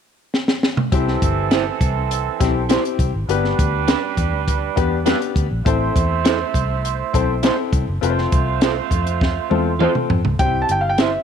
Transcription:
0.34 snare medium
0.48 snare medium
0.63 snare medium
0.77 mid tom medium
0.92 1.16 C2 loud
0.92 2.96 E3 medium
0.92 1.71 C4 medium
0.92 2.96 C4 medium
0.92 1.71 E4 medium
0.92 1.71 G4 medium
0.92 2.96 A4 medium
0.92 1.71 C5 medium
0.92 kick medium
0.92 closed hi-hat medium
1.08 snare soft
1.22 1.69 G1 medium
1.22 kick medium
1.22 closed hi-hat medium
1.51 1.61 E4 medium
1.51 1.62 G4 medium
1.51 1.62 C5 medium
1.51 snare loud
1.51 closed hi-hat medium
1.81 2.28 C2 medium
1.81 kick medium
1.81 closed hi-hat medium
2.11 closed hi-hat medium
2.40 2.76 B1 medium
2.40 2.60 C4 medium
2.40 2.60 E4 medium
2.40 2.60 G4 medium
2.40 2.61 C5 medium
2.40 kick medium
2.40 snare soft
2.40 closed hi-hat medium
2.69 3.09 C4 medium
2.69 2.80 E4 medium
2.69 3.09 E4 medium
2.69 2.80 G4 medium
2.69 3.10 G4 medium
2.69 2.80 C5 medium
2.69 3.10 C5 medium
2.69 snare medium
2.69 closed hi-hat medium
2.85 closed hi-hat medium
2.99 3.11 C2 medium
2.99 kick medium
2.99 closed hi-hat medium
3.14 3.26 G#1 medium
3.28 3.52 G1 medium
3.28 5.32 G3 medium
3.28 4.07 B3 medium
3.28 5.32 D4 medium
3.28 4.08 D4 medium
3.28 4.08 G4 medium
3.28 5.32 B4 medium
3.28 4.08 B4 medium
3.28 closed hi-hat medium
3.44 snare soft
3.59 3.94 D2 medium
3.59 kick medium
3.59 closed hi-hat medium
3.88 3.98 D4 medium
3.88 3.98 G4 medium
3.88 3.99 B4 medium
3.88 snare loud
3.88 closed hi-hat medium
4.17 4.33 E2 medium
4.17 kick medium
4.17 closed hi-hat medium
4.33 4.68 D2 medium
4.48 kick medium
4.48 closed hi-hat medium
4.76 5.13 E2 medium
4.76 4.96 B3 medium
4.76 4.96 D4 medium
4.76 4.97 G4 medium
4.76 4.97 B4 medium
4.76 kick medium
4.76 closed hi-hat medium
5.05 5.45 B3 medium
5.05 5.16 D4 medium
5.05 5.46 D4 medium
5.05 5.46 G4 medium
5.05 5.17 G4 medium
5.05 5.46 B4 medium
5.05 5.17 B4 medium
5.05 snare medium
5.05 closed hi-hat medium
5.22 closed hi-hat soft
5.36 5.48 D2 loud
5.36 kick medium
5.36 closed hi-hat medium
5.51 5.63 A#1 medium
5.65 5.89 A1 loud
5.65 7.69 A3 medium
5.65 6.44 C4 medium
5.65 7.68 E4 medium
5.65 6.44 E4 medium
5.65 6.44 A4 medium
5.65 7.69 C5 medium
5.65 6.45 C5 medium
5.65 kick loud
5.65 closed hi-hat medium
5.96 6.43 E2 medium
5.96 kick medium
5.96 closed hi-hat medium
6.25 6.35 E4 medium
6.25 6.35 A4 medium
6.25 6.36 C5 medium
6.25 snare loud
6.25 closed hi-hat medium
6.54 7.02 C2 medium
6.54 kick medium
6.54 closed hi-hat medium
6.85 closed hi-hat medium
7.13 7.49 B1 medium
7.13 7.33 C4 medium
7.13 7.33 E4 medium
7.13 7.34 A4 medium
7.13 7.34 C5 medium
7.13 kick medium
7.13 closed hi-hat medium
7.43 7.82 C4 medium
7.43 7.53 E4 medium
7.43 7.83 E4 medium
7.43 7.53 A4 medium
7.43 7.83 A4 medium
7.43 7.83 C5 medium
7.43 7.54 C5 medium
7.43 snare medium
7.43 closed hi-hat medium
7.73 7.84 C2 medium
7.73 kick medium
7.73 closed hi-hat medium
7.88 7.99 F#1 medium
8.01 8.26 F1 loud
8.01 10.07 A3 medium
8.01 8.80 C4 medium
8.01 8.80 F4 medium
8.01 10.06 F4 medium
8.01 8.81 A4 medium
8.01 8.09 B4 medium
8.01 10.06 C5 medium
8.01 closed hi-hat medium
8.10 8.84 C5 medium
8.18 snare soft
8.32 8.79 C2 medium
8.32 kick medium
8.32 closed hi-hat medium
8.61 8.71 F4 medium
8.61 8.72 A4 medium
8.61 8.72 C5 medium
8.61 snare loud
8.61 closed hi-hat medium
8.91 9.38 F2 medium
8.91 kick medium
8.91 closed hi-hat medium
9.07 closed hi-hat medium
9.21 kick medium
9.21 snare soft
9.50 9.86 E2 medium
9.50 9.70 C4 medium
9.50 9.70 F4 medium
9.50 9.70 A4 medium
9.50 9.71 C5 medium
9.50 high tom medium
9.79 10.19 C4 medium
9.79 9.89 F4 medium
9.79 10.20 F4 medium
9.79 9.90 A4 medium
9.79 10.20 A4 medium
9.79 9.90 C5 medium
9.79 10.20 C5 medium
9.79 mid tom medium
9.95 mid tom medium
10.10 10.22 F2 medium
10.10 floor tom medium
10.25 10.37 C#2 medium
10.25 floor tom medium
10.39 10.63 C2 medium
10.39 11.18 C4 medium
10.39 10.46 D4 soft
10.39 11.18 G4 medium
10.39 11.19 C5 medium
10.39 10.61 G5 medium
10.39 kick loud
10.39 closed hi-hat medium
10.46 11.21 E4 medium
10.62 10.71 A5 medium
10.69 11.16 G1 medium
10.69 10.80 G5 medium
10.69 closed hi-hat medium
10.81 10.90 F5 medium
10.89 10.98 G5 medium
10.98 11.08 E4 medium
10.98 11.09 G4 medium
10.98 11.09 C5 medium
10.98 11.23 E5 medium
10.98 snare loud
10.98 closed hi-hat medium

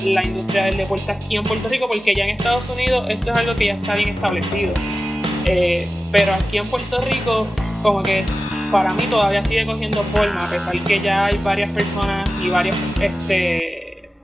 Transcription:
0.00 0.21 A2 medium
0.00 closed hi-hat medium
0.12 closed hi-hat soft
0.24 0.69 A2 medium
0.24 kick medium
0.24 closed hi-hat medium
0.37 closed hi-hat soft
0.48 snare loud
0.48 closed hi-hat medium
0.72 1.63 F#1 medium
0.72 kick loud
0.72 open hi-hat medium
0.85 closed hi-hat soft
0.97 closed hi-hat medium
1.09 closed hi-hat soft
1.21 closed hi-hat medium
1.45 snare loud
1.45 closed hi-hat medium
1.57 closed hi-hat soft
1.68 closed hi-hat medium
1.92 closed hi-hat medium
2.03 closed hi-hat soft
2.15 2.82 F#1 medium
2.15 kick medium
2.15 closed hi-hat medium
2.27 closed hi-hat soft
2.39 snare loud
2.39 closed hi-hat medium
2.50 snare soft
2.50 closed hi-hat soft
2.63 open hi-hat medium
2.76 closed hi-hat soft
2.87 3.20 F#2 medium
2.87 kick loud
2.87 closed hi-hat medium
2.99 closed hi-hat soft
3.12 closed hi-hat medium
3.22 3.55 C#2 medium
3.22 kick medium
3.22 closed hi-hat soft
3.34 snare loud
3.34 closed hi-hat medium
3.58 4.02 F#2 medium
3.58 kick medium
3.58 closed hi-hat medium
3.69 closed hi-hat soft
3.83 snare medium
3.94 snare medium
4.05 4.72 F#2 medium
4.05 kick medium
4.17 mid tom medium
4.28 mid tom medium
4.41 snare medium
4.52 floor tom medium
4.64 floor tom medium
4.76 5.42 D2 loud
4.76 kick loud
4.76 crash loud
4.89 snare soft
5.23 snare loud
5.23 open hi-hat medium
5.47 6.40 E2 medium
5.47 kick loud
5.70 open hi-hat medium
6.17 snare loud
6.17 open hi-hat medium
6.40 6.96 A1 loud
6.40 kick loud
6.64 open hi-hat medium
6.77 snare soft
6.98 7.54 A1 medium
6.98 snare soft
7.11 snare loud
7.11 open hi-hat medium
7.58 8.24 A1 loud
7.58 kick loud
7.58 open hi-hat medium
8.04 snare loud
8.04 open hi-hat medium
8.27 8.50 D2 loud
8.27 kick loud
8.27 crash loud
8.51 9.17 D2 loud
8.88 snare soft
8.98 snare loud
8.98 open hi-hat medium
9.21 10.16 D2 medium
9.45 kick loud
9.45 open hi-hat medium
9.92 snare loud
9.92 open hi-hat medium
10.16 10.71 E2 loud
10.16 kick loud
10.39 open hi-hat medium
10.74 11.29 E2 medium
10.74 snare soft
10.85 snare loud
10.85 open hi-hat medium
11.31 11.99 E2 medium
11.31 kick loud
11.31 open hi-hat medium
11.78 snare loud
11.78 open hi-hat medium
12.02 12.25 E2 loud
12.02 kick medium
12.26 12.93 D2 loud
12.26 kick loud
12.26 crash loud
12.39 snare soft
12.62 snare soft
12.71 snare loud
12.71 open hi-hat medium
12.96 13.60 E2 medium
12.96 kick loud
13.20 open hi-hat medium

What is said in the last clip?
la, industria del deporte aquí en Puerto Rico, porque ya en Estados Unidos esto es algo que ya está bien establecido. Pero aquí en Puerto Rico, como que para mí todavía sigue cogiendo forma, a pesar que ya hay varias personas y varios este,